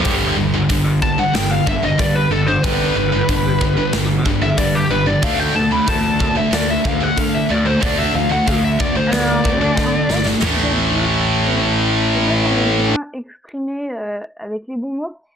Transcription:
<<
  \new Staff \with { instrumentName = "Lead electric guitar" } { \time 4/4 \key g \mixolydian \tempo 4 = 92 r4. a''16 fis''16 g''16 f''16 e''16 dis''16 d''16 b'16 a'16 c''16 | b'2 r8. e''16 d''16 g'16 b'16 d''16 | f''16 g''16 a''16 b''16 a''8. e''16 d''16 e''16 f''16 fis''16 f''16 e''16 d''16 c''16 | d''16 e''16 f''16 fis''16 f''16 e''16 d''16 c''16 d''4.~ d''16 r16 |
r1 | }
  \new Staff \with { instrumentName = "Distorted electric guitar" } { \clef bass \time 4/4 \key g \mixolydian <g, d g>8 <g, d>16 <g, d>16 <g, d>8 <g, d>16 <g, d>16 <g, d>8 <g, d>16 <g, d>16 <g, d>8 <g, d>16 <g, d>16 | <g, d g>8 <g, d>16 <g, d>16 <g, d>8 <g, d>16 <g, d>16 <g, d>8 <g, d>16 <g, d>16 <g, d>8 <g, d>16 <g, d>16 | <d a d'>8 <d a>16 <d a>16 <d a>8 <d a>16 <d a>16 <d a>8 <d a>16 <d a>16 <d a>8 <d a>16 <d a>16 | <d a d'>8 <d a>16 <d a>16 <d a>8 <d a>16 <d a>16 <d a>8 <d a>16 <d a>16 <d a>8 <d a>16 <d a>16 |
<a, e a>1 | }
  \new Staff \with { instrumentName = "Distorted electric guitar" } { \clef bass \time 4/4 \key g \mixolydian <g, d g>8 <g, d>16 <g, d>16 <g, d>8 <g, d>16 <g, d>16 <g, d>8 <g, d>16 <g, d>16 <g, d>8 <g, d>16 <g, d>16 | <g, d g>8 <g, d>16 <g, d>16 <g, d>8 <g, d>16 <g, d>16 <g, d>8 <g, d>16 <g, d>16 <g, d>8 <g, d>16 <g, d>16 | <d a d'>8 <d a>16 <d a>16 <d a>8 <d a>16 <d a>16 <d a>8 <d a>16 <d a>16 <d a>8 <d a>16 <d a>16 | <d a d'>8 <d a>16 <d a>16 <d a>8 <d a>16 <d a>16 <d a>8 <d a>16 <d a>16 <d a>8 <d a>16 <d a>16 |
<a, e a>1 | }
  \new Staff \with { instrumentName = "Picked electric bass" } { \clef bass \time 4/4 \key g \mixolydian g,,8 g,,8 g,,4 g,,8 g,,8 g,8 g,,8 | g,,8 g,,8 g,,4 g,,8 g,,8 g,8 g,,8 | d,8 d,8 d,4 d,8 d,8 d8 d,8 | d,8 d,8 d,4 d,8 d,8 d8 g,,8 |
a,,1 | }
  \new DrumStaff \with { instrumentName = "Drums" } \drummode { \time 4/4 <hho bd>4 <hho bd>8 bd8 <hho sn>8 bd8 <hho bd>4 | <hho bd>4 <hho bd>8 bd8 <hho sn>8 bd8 <hho bd>4 | <hho bd>4 <hho bd>8 bd8 <hho sn>8 bd8 <hho bd>4 | <hho bd>4 <hho bd>8 bd8 <hho sn>8 bd8 <bd sn>8 sn16 sn16 |
<cymc sn tomfh>4 r4 r4 r4 | }
>>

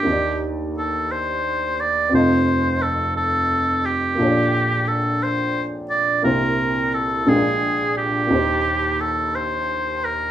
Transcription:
<<
  \new Staff \with { instrumentName = "Oboe" } { \time 6/8 \key bes \major \tempo 4. = 58 g'8 r8 a'8 c''4 d''8 | c''4 a'8 a'4 g'8~ | g'4 a'8 c''8 r8 d''8 | bes'4 a'8 aes'4 g'8~ |
g'4 a'8 c''4 bes'8 | }
  \new Staff \with { instrumentName = "Upright piano" } { \time 6/8 \key bes \major <ees, ees bes ees' g' d''>2. | <f,, f, c' f' a' ees''>2. | <bes,, bes, bes f' a' des'' d''>2. | <c, c bes e' g' c''>4. <bes,, bes, aes d' f' aes' bes'>4. |
<ees, ees bes ees' g' c''>2. | }
>>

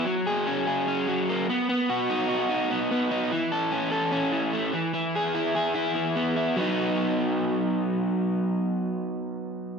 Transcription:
\new Staff \with { instrumentName = "Overdriven electric guitar" } { \time 4/4 \key b \major \tempo 4 = 147 fis8 gis'8 cis'8 gis'8 cis'8 fis8 ais8 b8 | b8 fis'8 dis'8 fis'8 dis'8 b8 b8 dis'8 | e8 a'8 cis'8 a'8 cis'8 e8 a8 e8 | e8 gis'8 e'8 gis'8 e'8 e8 b8 e'8 |
<fis b dis'>1~ | <fis b dis'>1 | }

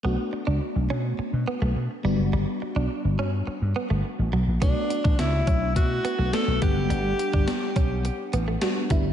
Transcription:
<<
  \new Staff \with { instrumentName = "Alto saxophone" } { \time 4/4 \key b \minor \tempo 4 = 105 r1 | r1 | d'4 e'4 fis'4 a'8 g'8~ | g'2~ g'8 r4. | }
  \new Staff \with { instrumentName = "FM electric piano" } { \time 4/4 \key b \minor <a b d' fis'>2.~ <a b d' fis'>8 <g b d' fis'>8~ | <g b d' fis'>2.~ <g b d' fis'>8 r8 | <a b d' fis'>4. r4. <a b d' fis'>8 <g b d' fis''>8~ | <g b d' fis''>4 r2 <g b d' fis'>8 <g b d' e'>8 | }
  \new Staff \with { instrumentName = "Clean electric guitar" } { \time 4/4 \key b \minor b16 r8 d'16 r8 cis'16 r8. b16 a16 r8 g16 r16 | g16 r8 d'16 r8 cis'16 r8. b16 a16 r8 fis16 r16 | b16 r8 d'16 r8 cis'16 r8. b16 a16 r8 g16 r16 | g16 r8 d'16 r8 cis'16 r8. b16 a16 r8 g16 r16 | }
  \new Staff \with { instrumentName = "Slap bass" } { \clef bass \time 4/4 \key b \minor b,,16 r8 cis,16 r16 b,,16 b,8 r16 b,16 r16 b,,16 b,16 r16 g,,16 fis,,16 | g,,16 r8 b,,16 r16 g,,16 g,8 r16 g,16 r16 g,,16 r16 a,,16 b,,16 bes,,16 | b,,16 r8 a,,16 cis,8 b,,8 b,8 r16 b,,16 r16 b,,16 g,,16 fis,,16 | g,,8 r16 g,,16 r8 b,,8. r16 a,,8 r8 g,,8 | }
  \new DrumStaff \with { instrumentName = "Drums" } \drummode { \time 4/4 r4 r4 r4 r4 | r4 r4 r4 r4 | <hh bd>8 hh16 bd16 <hh sn>8 <hh bd>8 <hh bd>8 hh8 <hh sn>8 <hh bd>8 | hh8 hh16 bd16 <hh sn>8 <hh bd>8 hh8 hh8 <hh sn>8 <hh bd>8 | }
>>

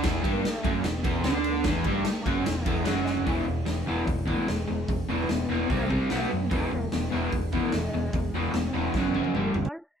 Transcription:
<<
  \new Staff \with { instrumentName = "Overdriven electric guitar" } { \clef bass \time 4/4 \key e \minor \tempo 4 = 148 <e, e>8 <g, g>8 r8 <fis, fis>8 e,8 <e, e>8 <d d'>4 | <e, e>8 <g, g>8 r8 <fis, fis>8 e,8 <e, e>8 <fis, fis>4 | <e, b, e>8 <e, b,>8 <e, b,>8 <e, b, e>8 <e, b,>8 <e, b, e>8 <e, b,>8 <e, b,>8 | <e, b,>8 <e, b, e>8 <e, b,>8 <e, b, e>8 <c g c'>8 <c g c'>8 <b, fis b>8 <b, fis>8 |
<e, b, e>8 <e, b,>8 <e, b,>8 <e, b, e>8 <e, b,>8 <e, b, e>8 <e, b,>8 <e, b,>8 | <e, b,>8 <e, b, e>8 <e, b,>8 <e, b, e>8 <fis, cis fis>8 <fis, cis fis>8 <g, d g>8 <g, d>8 | }
  \new Staff \with { instrumentName = "Picked electric bass" } { \clef bass \time 4/4 \key e \minor e,,8 g,,8 r8 fis,,8 e,,8 e,,8 d,4 | e,,8 g,,8 r8 fis,,8 e,,8 e,,8 fis,,4 | e,,8 e,,8 e,,8 e,,8 e,,4 e,,8 e,,8 | e,,8 e,,8 e,,8 e,,8 c,4 b,,8 fis,8 |
e,,8 e,,8 e,,8 e,,8 e,,4 e,,8 e,,8 | e,,8 e,,8 e,,8 e,,8 fis,,4 g,,8 g,,8 | }
  \new DrumStaff \with { instrumentName = "Drums" } \drummode { \time 4/4 <bd cymr sn>8 <bd cymr>8 <cymr sn>8 <bd cymr>8 <cymr sn>8 <bd cymr>8 <cymr sn>8 cymr8 | <bd cymr sn>8 <bd cymr>8 <cymr sn>8 <bd cymr>8 <cymr sn>8 <bd cymr>8 <cymr sn>8 sn16 tomfh16 | <hho bd>4 <hho sn>4 <hho bd>8 bd8 <hho sn>4 | <hho bd>4 <hho sn>4 <hho bd>8 bd8 <hho sn>4 |
<hho bd>4 <hho sn>4 <hho bd>8 bd8 <hho sn>4 | <hho bd>4 <hho sn>4 <bd sn>8 tommh16 tommh16 toml8 tomfh16 tomfh16 | }
>>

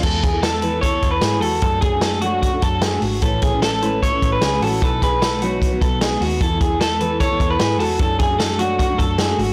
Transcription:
<<
  \new Staff \with { instrumentName = "Clean electric guitar" } { \time 4/4 \key e \mixolydian \tempo 4 = 151 r4 a'4 cis''8. b'8. a'8~ | a'8 gis'4 fis'8 fis'8 a'4 r8 | r4 a'4 cis''8. b'8. a'8 | b'8 b'2. r8 |
r4 a'4 cis''8. b'8. a'8~ | a'8 gis'4 fis'8 fis'8 a'4 r8 | }
  \new Staff \with { instrumentName = "Clean electric guitar" } { \time 4/4 \key e \mixolydian a'8 gis'8 a'8 b'8 a'4 gis'8 fis'8 | a'8 gis'8 a'8 fis'4 a'8 gis'8 fis'8 | a'8 gis'8 a'8 b'8 a'4 gis'8 fis'8 | a'8 gis'8 a'8 fis'4 a'8 gis'8 fis'8 |
a'8 gis'8 a'8 b'8 a'4 gis'8 fis'8 | a'8 gis'8 a'8 fis'4 a'8 gis'8 fis'8 | }
  \new Staff \with { instrumentName = "Steel-string acoustic guitar" } { \time 4/4 \key e \mixolydian <e b e' a'>8. <b e' a'>8. <e b e' a'>8. <e b e' a'>4 <b e' a'>8. | <fis a d' fis'>8. <a d' fis'>8. <fis a d' fis'>8. <fis a d' fis'>4 <a d' fis'>8. | <a cis' e' b'>8. <cis' e' b'>8. <a cis' e' b'>8. <a cis' e' b'>4 <cis' e' b'>8. | <fis b dis' b'>8. <b dis' b'>8. <b, fis b dis' b'>8. <b, fis b dis' b'>4 <b dis' b'>8. |
<e b e' a'>8. <b e' a'>8. <e b e' a'>8. <e b e' a'>4 <b e' a'>8. | <fis a d' fis'>8. <a d' fis'>8. <fis a d' fis'>8. <fis a d' fis'>4 <a d' fis'>8. | }
  \new Staff \with { instrumentName = "Picked electric bass" } { \clef bass \time 4/4 \key e \mixolydian e,2~ e,8 e,8 gis,8 e,8 | fis,2~ fis,8 fis,4 gis,,8 | a,,2~ a,,8 a,,8 cis,8 a,,8 | b,,2~ b,,8 b,,4 dis,8 |
e,2~ e,8 e,8 gis,8 e,8 | fis,2~ fis,8 fis,4 gis,,8 | }
  \new DrumStaff \with { instrumentName = "Drums" } \drummode { \time 4/4 <cymc bd>8 <hh bd>8 <hh sn>8 hh8 <hh bd>8 <hh bd>8 <hh sn>8 hho8 | <hh bd>8 <hh bd>8 <hh sn>8 hh8 <hh bd>8 <hh bd>8 <hh sn>8 hho8 | <hh bd>8 <hh bd>8 <hh sn>8 hh8 <hh bd>8 <hh bd>8 <hh sn>8 hho8 | <hh bd>8 <hh bd>8 <hh sn>8 hh8 <hh bd>8 <hh bd>8 <hh sn>8 hho8 |
<hh bd>8 <hh bd>8 <hh sn>8 hh8 <hh bd>8 <hh bd>8 <hh sn>8 hho8 | <hh bd>8 <hh bd>8 <hh sn>8 hh8 <hh bd>8 <hh bd>8 <hh sn>8 hho8 | }
>>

